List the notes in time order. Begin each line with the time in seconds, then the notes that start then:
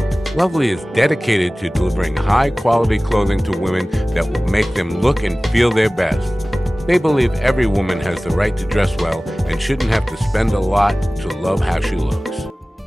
Already playing: B4
0.00 G1 G3 F#4 A4 D5
0.11 kick, shaker
0.25 snare, shaker
0.39 cross-stick, shaker
0.53 G3 F#4 A4 B4, shaker
0.93 G3 F#4 A4 D5
1.21 F#5
1.49 E5
1.63 D5
1.75 A1 A3 E4 G4 C5, kick, low conga, shaker
1.90 high conga, shaker
2.02 high conga, shaker
2.16 G1 A3 E4 G4 B4, cross-stick, shaker
2.25 C5
2.30 kick, low conga, shaker
2.43 high conga, shaker
2.57 cross-stick, low conga, shaker
2.71 A3 E4 G4 A4, high conga, shaker
2.84 A1, kick, shaker
2.99 G1, high conga, shaker
3.11 A3 E4 G4 B4, cross-stick, shaker
3.26 A1, high conga, shaker
3.39 kick, shaker
3.53 A3 E4 G4 C5, cross-stick, shaker
3.66 high conga, low conga, shaker
3.80 cross-stick, shaker
3.93 A1 A3 E4 G4 C5, kick, low conga, shaker
4.08 high conga, shaker
4.20 high conga, shaker
4.34 A1 A3 E4 G4 C5, cross-stick, shaker
4.48 kick, low conga, shaker
4.62 snare, high conga, shaker
4.75 cross-stick, low conga, shaker
4.89 A3 E4 G4 A4, high conga, shaker
5.02 G1, kick, shaker
5.17 cross-stick, high conga, shaker
5.30 shaker
5.44 A1 F#5, cross-stick, snare, high conga, shaker
5.57 G5, kick, shaker
5.71 A5, cross-stick, shaker
5.84 F#5, high conga, low conga, shaker
5.98 E5, shaker
6.11 G1 G3 F#4 A4 B4, kick, low conga, shaker
6.26 high conga, shaker
6.39 high conga, shaker
6.53 F#1 G3 F#4 A4 B4, cross-stick, shaker
6.66 kick, low conga, shaker
6.80 high conga, shaker
6.94 cross-stick, low conga, shaker
7.07 G3 F#4 A4 B4, high conga, shaker
7.20 G1, kick, shaker
7.35 F#1, high conga, shaker
7.48 G3 F#4 A4 D5, cross-stick, shaker
7.62 G1, high conga, shaker
7.75 kick, shaker
7.89 G3 F#4 A4 D5, cross-stick, shaker
8.02 high conga, low conga, shaker
8.16 cross-stick, shaker
8.29 G1 G3 F#4 A4 B4, kick, low conga, shaker
8.44 high conga, shaker
8.57 high conga, shaker
8.71 G1 G3 F#4 A4 D5, cross-stick, shaker
8.84 kick, low conga, shaker
8.98 snare, high conga, shaker
9.12 D5, cross-stick, low conga, shaker
9.25 G3 F#4 A4 B4, high conga, shaker
9.39 F#1 F#5, kick, shaker
9.53 cross-stick, high conga, shaker
9.66 shaker
9.80 G1, cross-stick, snare, high conga, shaker
9.93 A1 A5, kick, clap, shaker
10.07 B5, cross-stick, shaker
10.20 G1 A5, mid tom, open hi-hat, high conga, low conga, shaker
10.34 F#1 G5, shaker
10.48 A1 A3 E4 G4 C5, kick, low conga, shaker
10.62 high conga, shaker
10.75 high conga, shaker
10.89 G1 A3 E4 G4 D5, cross-stick, shaker
11.02 kick, low conga, shaker
11.16 high conga, shaker
11.30 cross-stick, low conga, shaker
11.44 A3 E4 G4 A4, high conga, shaker
11.57 A1, kick, shaker
11.71 G1, high conga, shaker
11.84 A3 E4 G4 A4, cross-stick, shaker
11.99 A1, high conga, shaker
12.11 kick, shaker
12.25 A3 E4 G4 C5, cross-stick, shaker
12.38 high conga, low conga, shaker